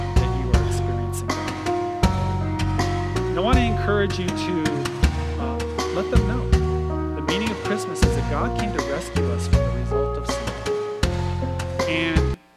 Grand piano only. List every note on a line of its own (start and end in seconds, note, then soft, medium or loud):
0.00 1.99 F#3 medium
0.00 0.87 D#4 soft
0.00 0.52 F4 soft
0.16 1.62 F#4 soft
0.54 1.64 F4 medium
1.28 2.40 D#4 medium
1.65 2.76 F4 soft
2.03 4.99 F#3 medium
2.41 3.87 D#4 soft
2.78 3.51 F4 soft
3.15 4.61 F#4 soft
3.52 4.63 F4 soft
4.27 5.00 D#4 soft
4.64 5.01 F4 soft
5.02 7.99 D#3 medium
5.40 6.86 A#3 soft
5.78 6.51 F#4 soft
6.16 7.26 A#4 soft
6.53 7.64 F#4 soft
6.90 7.99 D#4 soft
7.27 8.00 A#4 medium
7.65 8.02 F#4 medium
8.03 10.99 A#3 medium
8.40 9.86 F4 soft
8.78 9.52 C#5 soft
9.16 9.90 G#4 soft
9.54 10.27 C#5 medium
9.91 10.65 G#4 soft
10.28 11.01 C#5 medium
10.66 11.02 G#4 soft
11.04 12.34 F3 medium
11.42 12.34 C4 soft
11.79 12.34 C5 soft
12.17 12.34 G#4 soft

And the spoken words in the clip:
that you are experiencing God. And I want to encourage you to uh, let them know. The meaning of Christmas is that God came to rescue us from the result of sin. And